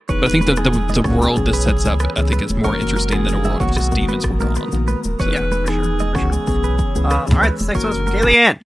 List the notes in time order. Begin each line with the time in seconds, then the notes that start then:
0.09 E1 E3 B3 D#4 G#4 B4 C#5 G#5 E6, kick, shaker
0.26 shaker
0.40 B4, high conga, shaker
0.56 E3 B3 D#4 G#4, cross-stick, shaker
0.73 low conga, shaker
0.89 D#5, high conga, shaker
1.01 C#2 E3 B3 C#4 F#4 G#4 C#5 B5, kick, cross-stick, shaker
1.05 low conga
1.21 G#4, high conga, shaker
1.36 B1 E3 B3 C#4 G#4, kick, shaker
1.53 B4, shaker
1.68 kick, shaker
1.84 C#2 E3 B3 C#4 G#4, high conga, shaker
2.00 B4, cross-stick, shaker
2.16 C#2 E3 B3 C#4 G#4, shaker
2.32 B4, high conga, shaker
2.49 E1, high conga, shaker
2.64 F#1 E3 A#3 C#4 F#4 A#4 C#5 F#5, kick, shaker
2.81 shaker
2.96 A#4, high conga, shaker
3.12 E3 A#3 C#4 F#4 G#4, cross-stick, shaker
3.28 low conga, shaker
3.44 E5, high conga, shaker
3.60 B1 D#3 A#3 B3 F#4 A#4 C#5 A#5 D#6, kick, low conga, shaker
3.76 cross-stick, high conga, shaker
3.92 D#3 A#3 B3 F#4, kick, shaker
4.08 B4, shaker
4.23 A#1, kick, cross-stick, shaker
4.40 D#3 A#3 B3 F#4 A#4, high conga, shaker
4.55 B4, shaker
4.72 A#1 D#3 A#3 B3 F#4, shaker
4.88 B4, high conga, shaker
5.04 D#1, high conga, shaker
5.19 E1 E3 B3 D#4 G#4 B4 C#5 G#5 E6, kick, shaker
5.36 shaker
5.51 B4, high conga, shaker
5.67 E3 B3 D#4 G#4, cross-stick, shaker
5.83 low conga, shaker
5.99 D#5, high conga, shaker
6.15 C#2 E3 B3 C#4 F#4 G#4 C#5 B5, kick, cross-stick, low conga, shaker
6.32 G#4, high conga, shaker
6.47 B1 E3 B3 C#4 G#4, kick, shaker
6.64 B4, shaker
6.79 kick, shaker
6.95 C#2 E3 B3 C#4 G#4, high conga, shaker
7.11 B4, cross-stick, shaker
7.27 C#2 E3 B3 C#4 G#4, shaker
7.43 B4, high conga, shaker
7.59 E1, high conga, shaker
7.75 F#1 E3 A#3 C#4 F#4 A#4 C#5 F#5, kick, shaker
7.91 shaker
8.06 A#4, high conga, shaker
8.22 E3 A#3 C#4 F#4 G#4, kick, cross-stick, shaker